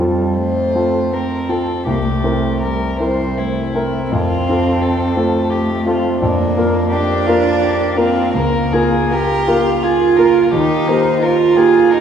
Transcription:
Already playing: grand piano F2
0.00 cello G3, grand piano C4 F4 A4
0.38 cello A3, violin C5
0.75 grand piano C4 F4 A4
1.13 cello C4, violin A#4
1.49 grand piano C4 F4 A4, violin A4
1.86 grand piano C2, cello A#3, violin G4
2.06 cello A3
2.24 grand piano C4 E4 A#4
2.61 cello G3, violin A#4
3.00 grand piano C4 E4 A#4, violin C5
3.38 cello A3, violin E4
3.74 grand piano C4 E4 A#4
4.12 grand piano F2, cello C4, violin F4
4.49 grand piano C4 F4 A4
4.82 violin A4
5.15 cello A3, grand piano C4 F4 A4
5.50 violin G4
5.85 grand piano C4 F4 A4, violin F4
6.21 grand piano F2, cello A#3, violin D4
6.57 grand piano A#3 F4 A#4
6.91 cello D4, violin G4
7.26 grand piano A#3 F4 A#4, violin F4
7.62 violin G4
7.97 grand piano A#3 F4 A#4, cello C4, violin F4
8.34 grand piano C#2, cello A#3, violin A#4
8.73 grand piano A#3 F4 A#4, violin G#4
9.12 cello G4, violin A#4
9.48 grand piano A#3 F4 A#4, violin F4
9.83 cello F4, violin G#4
10.17 grand piano A#3 F4 A#4, violin A#4
10.51 grand piano D#2, cello D#4, violin G4
10.88 grand piano A#3 G4 A#4, violin C5
11.21 cello F4, violin A#4
11.56 grand piano A#3 G4 A#4, violin G#4
11.91 cello D#4, violin A#4

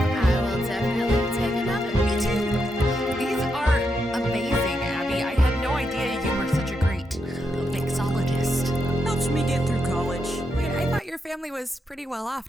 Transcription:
Already playing: cello section C4, french horn section D#4 G#4, violin section D#5
0.22 double bass section F1, cello section A#3, french horn section F4 G#4, viola section G#4, violin section C5 F5, taiko
0.51 double bass section F1, viola section G#4, violin section C5
0.79 double bass section F1, viola section G#4, violin section C5
1.09 double bass section F1, viola section G#4, violin section C5, taiko
1.37 double bass section F1, viola section G#4, violin section C5
1.66 double bass section F1, viola section G#4, violin section C5
1.94 double bass section F1, cello section G#3, viola section G#4, violin section C5, taiko
2.23 double bass section F1, viola section G#4, violin section C5
2.51 double bass section F1, viola section G#4, violin section C5
2.80 double bass section F1, cello section C4, viola section G#4, violin section C5, taiko
3.09 double bass section F1, viola section G#4, violin section C5
3.37 double bass section F1, viola section G#4, violin section C5
3.66 double bass section A#1, cello section A#3, french horn section F4 C#5, viola section A#4, violin section C#5 F5, taiko
3.95 double bass section A#1, viola section A#4, violin section C#5
4.24 double bass section A#1, viola section A#4, violin section C#5
4.53 double bass section A#1, cello section C#4, viola section A#4, violin section C#5, taiko
4.82 double bass section A#1, viola section A#4, violin section C#5
5.09 double bass section A#1, viola section A#4, violin section C#5
5.38 double bass section C2, cello section C4, french horn section E4 A#4, viola section A#4, violin section C5 E5, taiko
5.67 double bass section C2, viola section A#4, violin section C5
5.96 double bass section C2, viola section A#4, violin section C5
6.25 double bass section C2, viola section A#4, violin section C5, taiko high
6.52 double bass section C2, viola section A#4, violin section C5, taiko mid
6.80 double bass section C2, viola section A#4, violin section C5, taiko low
7.09 tuba F1, double bass section F1, cello section F2, french horn section C4 G#4, viola section G#4, violin section C5 F5, taiko
8.40 taiko
10.54 tuba F1, double bass section F1, cello section F2, french horn section D4 A#4, viola section A#4, violin section D5 F5, taiko

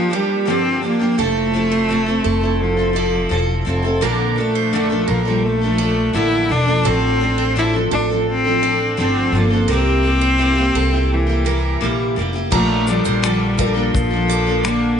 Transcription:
Already playing: cello F3, steel-string acoustic guitar D4 G4
0.10 steel-string acoustic guitar F3 A#3 D4 G4
0.15 cello G3
0.45 steel-string acoustic guitar G2 D3 F3 A#3 D4 G4
0.50 cello C4
0.81 steel-string acoustic guitar F3 A#3 D4 G4
0.87 cello A#3
0.99 steel-string acoustic guitar F3 A#3 D4 G4
1.18 upright bass F1, steel-string acoustic guitar F3 C4 E4 A4, cello A3
1.53 steel-string acoustic guitar F3 C4 E4 A4
1.72 steel-string acoustic guitar C5
1.89 steel-string acoustic guitar F3 C4 E4 A4
2.06 steel-string acoustic guitar C4 E4 A4
2.24 upright bass F1, steel-string acoustic guitar A4
2.41 steel-string acoustic guitar C4 E4 A4
2.62 cello F3
2.77 steel-string acoustic guitar C4 E4 A4
2.93 steel-string acoustic guitar F3 C4 E4 A4 D5
3.29 upright bass E1, steel-string acoustic guitar F3 C4 E4 A4
3.65 upright bass F1, steel-string acoustic guitar F3 C4 E4 A4
3.83 steel-string acoustic guitar C4 E4 A4
4.01 upright bass A#1, steel-string acoustic guitar A#2 D3 F3 A#3 D4 A4 A#4
4.36 steel-string acoustic guitar F3 D4 A4, cello A3
4.55 steel-string acoustic guitar C5
4.73 steel-string acoustic guitar A#2 D3 F3 A#3 D4 A4
4.90 steel-string acoustic guitar F3 A#3 D4 A4
5.08 upright bass A#1, cello F3, steel-string acoustic guitar A#4
5.25 steel-string acoustic guitar F3 A#3 D4 A4, cello G3
5.45 cello A3
5.61 steel-string acoustic guitar F3 A#3 D4 A4
5.78 steel-string acoustic guitar F3 D4 A4 D5
6.13 upright bass A1, steel-string acoustic guitar D3 F3 A#3 D4 A4, cello E4
6.49 upright bass E1, steel-string acoustic guitar F3 A#3 D4 A4, cello D4
6.66 steel-string acoustic guitar F3 A#3 D4 A4
6.83 upright bass A1, steel-string acoustic guitar A2 D3 F3 C4 D4 A4, cello C4
7.20 steel-string acoustic guitar F3 C4 D4 A4
7.38 steel-string acoustic guitar C5
7.55 steel-string acoustic guitar A2 D3 F3 C4 D4 A4, cello E4
7.74 steel-string acoustic guitar F3 C4 D4 A4
7.91 upright bass A1, cello D4, steel-string acoustic guitar A4
8.09 steel-string acoustic guitar F3 C4 D4 A4
8.30 cello C4
8.44 steel-string acoustic guitar F3 C4 D4 A4
8.62 steel-string acoustic guitar F3 C4 D4 A4 D5
8.97 upright bass G1, steel-string acoustic guitar A2 D3 F3 C4 D4 A4
9.01 cello C4
9.32 upright bass G1, steel-string acoustic guitar F3 C4 D4
9.36 cello A#3, steel-string acoustic guitar A4
9.50 steel-string acoustic guitar F3 C4 D4 A4
9.68 upright bass C2, steel-string acoustic guitar C3 G3 A#3 E4 G4 A#4, cello C4
10.03 steel-string acoustic guitar G3 A#3 E4 G4
10.21 steel-string acoustic guitar C5
10.38 steel-string acoustic guitar C3 G3 A#3 E4 G4
10.55 steel-string acoustic guitar A#3 E4 G4
10.75 upright bass C2, steel-string acoustic guitar A4
10.91 steel-string acoustic guitar A#3 E4 G4
11.14 cello E3
11.27 steel-string acoustic guitar A#3 E4 G4
11.45 steel-string acoustic guitar G3 A#3 E4 G4 A#4
11.81 upright bass A#1, steel-string acoustic guitar C3 G3 A#3 E4 G4
12.16 upright bass F1, steel-string acoustic guitar G3 A#3 E4 G4
12.33 steel-string acoustic guitar A#3 E4 G4
12.51 upright bass A#1, steel-string acoustic guitar A#2 D3 F3 D4 A#5, cello A3, upright piano A#3 F4 A4 D5, kick, crash
12.87 steel-string acoustic guitar F3 A#3 D4 A4, cello G3, upright piano A#3 F4 A4 D5, shaker
13.05 upright bass A#1, steel-string acoustic guitar C5, shaker
13.22 steel-string acoustic guitar A#2 D3 F3 A#3 D4 A4, finger snap, shaker
13.57 steel-string acoustic guitar F3 A#3 D4 A4 A#4, upright piano A#3 F4 A4 D5, kick, shaker
13.74 steel-string acoustic guitar F3 A#3 D4 A4
13.95 upright bass A#1, cello F3, kick, shaker
14.11 steel-string acoustic guitar F3 A#3 D4 A4
14.28 steel-string acoustic guitar F3 A#3 D4 A4 D5, shaker
14.46 steel-string acoustic guitar F3 A#3 D4 A4
14.63 steel-string acoustic guitar A#2 D3 F3 A#3 D4 A4, cello A#3, finger snap, shaker

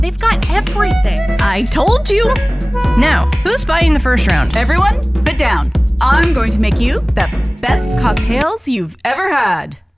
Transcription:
Already playing: analog synth bass F#1
0.19 shaker
0.31 high conga, shaker
0.43 finger snap, kick, shaker
0.56 low conga
0.67 finger snap, high conga, shaker
0.79 flute F#5, shaker
0.91 kick, shaker
1.04 high conga
1.15 flute E5, shaker
1.28 flute E5, high conga, shaker
1.39 flute E5, finger snap, kick, shaker
1.64 shaker
1.76 shaker
1.88 analog synth bass F#1, kick, high conga, shaker
2.12 shaker
2.25 flute C#5, high conga, shaker
2.36 flute C#5, finger snap, kick, shaker
2.49 low conga
2.60 high conga, shaker
2.73 flute B4, shaker
2.84 kick, high conga, low conga, shaker
2.98 low conga
3.09 analog synth bass C#2, high conga, shaker
3.21 shaker
3.33 analog synth bass F#1, finger snap, kick, shaker
3.46 high conga
3.57 shaker
3.70 shaker
3.81 analog synth bass B1, kick, high conga, shaker
4.06 shaker
4.18 high conga, shaker
4.30 finger snap, kick, shaker
4.43 low conga
4.54 finger snap, high conga, shaker
4.67 shaker
4.78 kick, shaker
4.91 high conga
5.03 shaker
5.15 high conga, shaker
5.26 finger snap, kick, shaker
5.51 shaker
5.64 shaker
5.75 analog synth bass B1, kick, high conga, shaker
5.88 shaker
6.00 shaker
6.12 high conga, shaker
6.23 finger snap, kick, shaker
6.36 low conga, shaker
6.48 high conga, shaker
6.60 shaker
6.71 kick, high conga, low conga, shaker
6.85 low conga, shaker
6.96 analog synth bass A1, high conga, shaker
7.09 kick, shaker
7.20 finger snap, kick, shaker
7.32 high conga, low conga, shaker
7.45 shaker
7.58 shaker
7.68 analog synth bass F#1, kalimba F#3, synth stab C#4 F#4 A4 F#5, kick, high conga, shaker
7.93 mid tom, shaker
8.06 high conga, shaker
8.17 kalimba A3, finger snap, kick, shaker
8.30 low conga

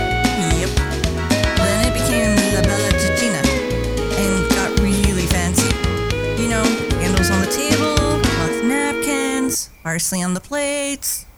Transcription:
Already playing: tine electric piano A#3 C#4 E4 G#4
0.00 alto saxophone F#5
0.10 fingered electric bass A#1, ride, high conga
0.23 tine electric piano A#3 C#4 E4 G#4, snare, ride, muted conga
0.36 horn section E4 F#4 A#4, muted clean electric guitar stroke, ride
0.49 fingered electric bass B1, clean electric guitar F#4 A#4 E5, kick, open hi-hat, ride, muted conga, high conga, low conga
0.64 muted clean electric guitar stroke, snare, ride
0.77 fingered electric bass C#2, horn section E4 F#4 A#4, muted clean electric guitar stroke, kick, hi-hat pedal, ride
0.90 clean electric guitar F#4 A#4 E5, snare, ride
1.03 fingered electric bass E2, clean electric guitar F#4 A#4 E5, kick, snare, ride, high conga
1.17 horn section E4 F#4 A#4, muted clean electric guitar stroke, ride
1.29 fingered electric bass G#2, alto saxophone D#5, snare, ride, muted conga, high conga
1.43 horn section E4 F#4 A#4, muted clean electric guitar stroke, kick, ride, high conga
1.56 fingered electric bass F#2, clean electric guitar F#4 A#4 E5, alto saxophone E5, kick, open hi-hat, ride, muted conga, high conga, low conga
1.70 fingered electric bass A1, muted clean electric guitar stroke, ride
1.83 fingered electric bass G#1, tine electric piano B3 D#4 F#4 G4, muted clean electric guitar stroke, kick, hi-hat pedal, ride, muted conga, low conga
1.90 tine electric piano G#4
1.96 clean electric guitar G#4 B4 E5, snare, ride
2.10 clean electric guitar G#4 B4 D#5, alto saxophone D#5, ride
2.24 fingered electric bass B1, muted clean electric guitar stroke, ride
2.36 tine electric piano B3 D#4 F#4 G4, snare, ride, muted conga
2.44 tine electric piano G#4
2.51 fingered electric bass G#1, ride
2.63 fingered electric bass G#2, clean electric guitar G#4 B4 D#5, alto saxophone C#5, kick, ride, muted conga, high conga, low conga
2.77 muted clean electric guitar stroke, snare, ride
2.90 fingered electric bass E2, alto saxophone C#5, muted clean electric guitar stroke, kick, ride, muted conga
3.04 clean electric guitar G#4 B4 D#5, ride
3.17 clean electric guitar G#4 B4 D#5, snare, ride, muted conga, high conga
3.31 muted clean electric guitar stroke, ride
3.43 fingered electric bass C#2, tine electric piano B3 D#4 F4 G#4, alto saxophone B4, snare, ride, high conga
3.57 muted clean electric guitar stroke, ride, high conga
3.70 fingered electric bass A#1, clean electric guitar F4 B4 C#5, ride, muted conga, high conga, low conga
3.84 fingered electric bass A1, muted clean electric guitar stroke, ride
3.97 fingered electric bass G#1, tine electric piano A#3 C#4 E4 G#4, alto saxophone A#4, muted clean electric guitar stroke, ride, muted conga, low conga
4.10 clean electric guitar E4 A#4 D#5, snare, ride
4.24 clean electric guitar E4 A#4 C#5, ride
4.37 fingered electric bass A#1, muted clean electric guitar stroke, ride
4.50 tine electric piano G#3 C#4 E4 G#4, snare, ride, muted conga
4.56 tine electric piano A#3
4.64 muted clean electric guitar stroke, ride
4.77 fingered electric bass B1, clean electric guitar E4 A#4 C#5, kick, ride, high conga, low conga
4.91 muted clean electric guitar stroke, snare, ride
5.04 fingered electric bass C#2, muted clean electric guitar stroke, kick, ride, muted conga
5.17 clean electric guitar E4 A#4 C#5, snare, ride
5.30 fingered electric bass E2, clean electric guitar E4 A#4 C#5, kick, snare, ride, high conga
5.44 muted clean electric guitar stroke, ride
5.57 fingered electric bass G#2, alto saxophone A#4, snare, ride, high conga
5.70 alto saxophone G#4, muted clean electric guitar stroke, kick, ride, high conga
5.83 fingered electric bass F#2, clean electric guitar E4 A#4 C#5, kick, ride, muted conga, high conga, low conga
5.97 fingered electric bass A1, muted clean electric guitar stroke, ride
6.10 fingered electric bass G#1, tine electric piano B3 D#4 F4 F#4, alto saxophone B4, muted clean electric guitar stroke, kick, ride, low conga
6.17 tine electric piano G#4
6.23 clean electric guitar F4 B4 D#5, ride
6.37 clean electric guitar F4 B4 C#5, alto saxophone A#4, ride, muted conga
6.50 fingered electric bass B1, muted clean electric guitar stroke, ride
6.63 tine electric piano B3 D#4 F4 A4, snare, ride, muted conga
6.71 tine electric piano A#4
6.77 muted clean electric guitar stroke, ride
6.90 fingered electric bass G#1, clean electric guitar F4 B4 C#5, alto saxophone G#4, kick, ride, muted conga, high conga, low conga
7.03 muted clean electric guitar stroke, snare, ride
7.16 fingered electric bass F2, alto saxophone F4, muted clean electric guitar stroke, kick, ride, muted conga
7.30 clean electric guitar F4 B4 C#5, snare, ride
7.43 clean electric guitar F4 B4 C#5, alto saxophone G#4, ride, muted conga, high conga
7.57 muted clean electric guitar stroke, ride
7.69 fingered electric bass G#2, alto saxophone A#4, snare, ride, muted conga, high conga
7.82 muted clean electric guitar stroke, ride, high conga
7.96 fingered electric bass G#1, tine electric piano A#3 C#4 E4 G#4, clean electric guitar E4 A#4 C#5, alto saxophone G#4, kick, ride, muted conga, high conga, low conga
8.10 fingered electric bass A1, muted clean electric guitar stroke, ride
8.22 fingered electric bass G#1, tine electric piano A#3 C#4 E4, horn section E4 F#4 A#4, clean electric guitar E4 A#4, alto saxophone A#4, kick, snare, crash

